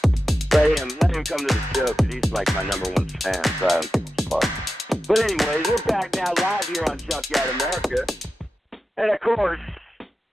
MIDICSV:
0, 0, Header, 1, 2, 480
1, 0, Start_track
1, 0, Tempo, 487805
1, 998, Time_signature, 4, 2, 24, 8
1, 8443, End_track
2, 0, Start_track
2, 0, Title_t, "Drums"
2, 37, Note_on_c, 9, 36, 123
2, 38, Note_on_c, 9, 42, 48
2, 135, Note_off_c, 9, 36, 0
2, 137, Note_off_c, 9, 42, 0
2, 163, Note_on_c, 9, 42, 27
2, 261, Note_off_c, 9, 42, 0
2, 277, Note_on_c, 9, 36, 65
2, 278, Note_on_c, 9, 46, 110
2, 375, Note_off_c, 9, 36, 0
2, 377, Note_off_c, 9, 46, 0
2, 402, Note_on_c, 9, 42, 51
2, 501, Note_off_c, 9, 42, 0
2, 517, Note_on_c, 9, 36, 118
2, 517, Note_on_c, 9, 39, 120
2, 518, Note_on_c, 9, 42, 50
2, 615, Note_off_c, 9, 39, 0
2, 616, Note_off_c, 9, 36, 0
2, 616, Note_off_c, 9, 42, 0
2, 642, Note_on_c, 9, 42, 24
2, 741, Note_off_c, 9, 42, 0
2, 758, Note_on_c, 9, 46, 114
2, 857, Note_off_c, 9, 46, 0
2, 882, Note_on_c, 9, 42, 50
2, 981, Note_off_c, 9, 42, 0
2, 997, Note_on_c, 9, 36, 118
2, 999, Note_on_c, 9, 42, 51
2, 1096, Note_off_c, 9, 36, 0
2, 1097, Note_off_c, 9, 42, 0
2, 1122, Note_on_c, 9, 42, 25
2, 1221, Note_off_c, 9, 42, 0
2, 1237, Note_on_c, 9, 46, 112
2, 1335, Note_off_c, 9, 46, 0
2, 1362, Note_on_c, 9, 42, 50
2, 1460, Note_off_c, 9, 42, 0
2, 1476, Note_on_c, 9, 39, 114
2, 1477, Note_on_c, 9, 36, 110
2, 1477, Note_on_c, 9, 42, 50
2, 1574, Note_off_c, 9, 39, 0
2, 1575, Note_off_c, 9, 42, 0
2, 1576, Note_off_c, 9, 36, 0
2, 1601, Note_on_c, 9, 42, 26
2, 1700, Note_off_c, 9, 42, 0
2, 1717, Note_on_c, 9, 37, 65
2, 1717, Note_on_c, 9, 46, 109
2, 1816, Note_off_c, 9, 37, 0
2, 1816, Note_off_c, 9, 46, 0
2, 1842, Note_on_c, 9, 42, 51
2, 1940, Note_off_c, 9, 42, 0
2, 1957, Note_on_c, 9, 36, 121
2, 1957, Note_on_c, 9, 42, 47
2, 2055, Note_off_c, 9, 42, 0
2, 2056, Note_off_c, 9, 36, 0
2, 2082, Note_on_c, 9, 42, 27
2, 2180, Note_off_c, 9, 42, 0
2, 2197, Note_on_c, 9, 36, 63
2, 2197, Note_on_c, 9, 46, 103
2, 2296, Note_off_c, 9, 36, 0
2, 2296, Note_off_c, 9, 46, 0
2, 2321, Note_on_c, 9, 42, 52
2, 2420, Note_off_c, 9, 42, 0
2, 2436, Note_on_c, 9, 39, 120
2, 2437, Note_on_c, 9, 42, 51
2, 2438, Note_on_c, 9, 36, 111
2, 2535, Note_off_c, 9, 39, 0
2, 2536, Note_off_c, 9, 36, 0
2, 2536, Note_off_c, 9, 42, 0
2, 2562, Note_on_c, 9, 42, 25
2, 2661, Note_off_c, 9, 42, 0
2, 2677, Note_on_c, 9, 46, 115
2, 2776, Note_off_c, 9, 46, 0
2, 2802, Note_on_c, 9, 42, 52
2, 2900, Note_off_c, 9, 42, 0
2, 2917, Note_on_c, 9, 36, 119
2, 2918, Note_on_c, 9, 42, 55
2, 3016, Note_off_c, 9, 36, 0
2, 3016, Note_off_c, 9, 42, 0
2, 3042, Note_on_c, 9, 42, 27
2, 3141, Note_off_c, 9, 42, 0
2, 3157, Note_on_c, 9, 46, 107
2, 3255, Note_off_c, 9, 46, 0
2, 3282, Note_on_c, 9, 42, 52
2, 3380, Note_off_c, 9, 42, 0
2, 3396, Note_on_c, 9, 39, 118
2, 3397, Note_on_c, 9, 42, 54
2, 3398, Note_on_c, 9, 36, 108
2, 3495, Note_off_c, 9, 39, 0
2, 3496, Note_off_c, 9, 36, 0
2, 3496, Note_off_c, 9, 42, 0
2, 3521, Note_on_c, 9, 42, 26
2, 3620, Note_off_c, 9, 42, 0
2, 3637, Note_on_c, 9, 46, 105
2, 3736, Note_off_c, 9, 46, 0
2, 3762, Note_on_c, 9, 46, 56
2, 3860, Note_off_c, 9, 46, 0
2, 3878, Note_on_c, 9, 36, 115
2, 3878, Note_on_c, 9, 42, 49
2, 3976, Note_off_c, 9, 36, 0
2, 3976, Note_off_c, 9, 42, 0
2, 4002, Note_on_c, 9, 42, 28
2, 4101, Note_off_c, 9, 42, 0
2, 4117, Note_on_c, 9, 46, 94
2, 4118, Note_on_c, 9, 36, 61
2, 4216, Note_off_c, 9, 36, 0
2, 4216, Note_off_c, 9, 46, 0
2, 4242, Note_on_c, 9, 42, 53
2, 4341, Note_off_c, 9, 42, 0
2, 4357, Note_on_c, 9, 39, 115
2, 4358, Note_on_c, 9, 36, 117
2, 4358, Note_on_c, 9, 42, 55
2, 4455, Note_off_c, 9, 39, 0
2, 4456, Note_off_c, 9, 36, 0
2, 4456, Note_off_c, 9, 42, 0
2, 4482, Note_on_c, 9, 42, 27
2, 4580, Note_off_c, 9, 42, 0
2, 4597, Note_on_c, 9, 46, 107
2, 4696, Note_off_c, 9, 46, 0
2, 4722, Note_on_c, 9, 42, 56
2, 4821, Note_off_c, 9, 42, 0
2, 4837, Note_on_c, 9, 36, 118
2, 4838, Note_on_c, 9, 42, 56
2, 4936, Note_off_c, 9, 36, 0
2, 4936, Note_off_c, 9, 42, 0
2, 4962, Note_on_c, 9, 42, 27
2, 5060, Note_off_c, 9, 42, 0
2, 5077, Note_on_c, 9, 46, 109
2, 5176, Note_off_c, 9, 46, 0
2, 5202, Note_on_c, 9, 42, 57
2, 5300, Note_off_c, 9, 42, 0
2, 5316, Note_on_c, 9, 39, 117
2, 5317, Note_on_c, 9, 36, 107
2, 5317, Note_on_c, 9, 42, 55
2, 5415, Note_off_c, 9, 36, 0
2, 5415, Note_off_c, 9, 39, 0
2, 5416, Note_off_c, 9, 42, 0
2, 5441, Note_on_c, 9, 42, 28
2, 5539, Note_off_c, 9, 42, 0
2, 5557, Note_on_c, 9, 37, 67
2, 5557, Note_on_c, 9, 46, 107
2, 5655, Note_off_c, 9, 37, 0
2, 5655, Note_off_c, 9, 46, 0
2, 5682, Note_on_c, 9, 42, 51
2, 5780, Note_off_c, 9, 42, 0
2, 5797, Note_on_c, 9, 36, 117
2, 5797, Note_on_c, 9, 42, 52
2, 5895, Note_off_c, 9, 36, 0
2, 5895, Note_off_c, 9, 42, 0
2, 5921, Note_on_c, 9, 42, 29
2, 6019, Note_off_c, 9, 42, 0
2, 6036, Note_on_c, 9, 46, 96
2, 6037, Note_on_c, 9, 36, 62
2, 6135, Note_off_c, 9, 36, 0
2, 6135, Note_off_c, 9, 46, 0
2, 6161, Note_on_c, 9, 42, 58
2, 6259, Note_off_c, 9, 42, 0
2, 6275, Note_on_c, 9, 39, 114
2, 6276, Note_on_c, 9, 42, 54
2, 6277, Note_on_c, 9, 36, 107
2, 6373, Note_off_c, 9, 39, 0
2, 6374, Note_off_c, 9, 42, 0
2, 6375, Note_off_c, 9, 36, 0
2, 6401, Note_on_c, 9, 42, 28
2, 6499, Note_off_c, 9, 42, 0
2, 6516, Note_on_c, 9, 46, 105
2, 6614, Note_off_c, 9, 46, 0
2, 6641, Note_on_c, 9, 42, 57
2, 6739, Note_off_c, 9, 42, 0
2, 6756, Note_on_c, 9, 42, 57
2, 6757, Note_on_c, 9, 36, 115
2, 6855, Note_off_c, 9, 36, 0
2, 6855, Note_off_c, 9, 42, 0
2, 6880, Note_on_c, 9, 42, 29
2, 6979, Note_off_c, 9, 42, 0
2, 6996, Note_on_c, 9, 46, 111
2, 7094, Note_off_c, 9, 46, 0
2, 7121, Note_on_c, 9, 42, 60
2, 7219, Note_off_c, 9, 42, 0
2, 7235, Note_on_c, 9, 39, 127
2, 7236, Note_on_c, 9, 42, 57
2, 7237, Note_on_c, 9, 36, 115
2, 7334, Note_off_c, 9, 39, 0
2, 7335, Note_off_c, 9, 36, 0
2, 7335, Note_off_c, 9, 42, 0
2, 7360, Note_on_c, 9, 42, 29
2, 7458, Note_off_c, 9, 42, 0
2, 7476, Note_on_c, 9, 37, 66
2, 7476, Note_on_c, 9, 46, 111
2, 7575, Note_off_c, 9, 37, 0
2, 7575, Note_off_c, 9, 46, 0
2, 7600, Note_on_c, 9, 46, 59
2, 7699, Note_off_c, 9, 46, 0
2, 7716, Note_on_c, 9, 42, 55
2, 7717, Note_on_c, 9, 36, 116
2, 7814, Note_off_c, 9, 42, 0
2, 7816, Note_off_c, 9, 36, 0
2, 7841, Note_on_c, 9, 42, 30
2, 7939, Note_off_c, 9, 42, 0
2, 7956, Note_on_c, 9, 46, 103
2, 7957, Note_on_c, 9, 36, 62
2, 8054, Note_off_c, 9, 46, 0
2, 8056, Note_off_c, 9, 36, 0
2, 8081, Note_on_c, 9, 42, 59
2, 8179, Note_off_c, 9, 42, 0
2, 8443, End_track
0, 0, End_of_file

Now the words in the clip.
Let him let him come to the show because he's like my number one fan, so I don't give a fuck. But anyways, we're back now live here on Junkyard America. And of course,